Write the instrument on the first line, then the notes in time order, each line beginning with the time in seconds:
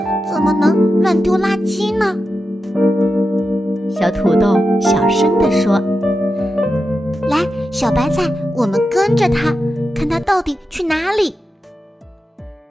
reed electric piano
Already playing: G3 D#4 F4 G4 A4 D5 D#5 F5 G5
0.06 A5
0.36 G3 A3 D4 D#4 F4 A#5
0.65 G3 A#3 D4 F4 G4
0.74 A4
2.75 G3 C4 D#4 A#4 D5
3.96 D#5
4.25 G3 A#3 D4 F4 A4 F5
4.55 G5
4.85 D4 G4 F5 A5
5.02 A#5
5.15 D4 A4
5.32 F4 A#4
5.44 G#2 G3 C4 D#5
6.03 D5
6.58 D5
6.63 F2 D#3 A3 C5
7.23 C5
7.83 D3 F3 C4 D5
8.74 A#4
9.07 C3 D#3 A#3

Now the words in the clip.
怎么能乱丢垃圾呢？小土豆小声地说：“来，小白菜，我们跟着他，看他到底去哪里。”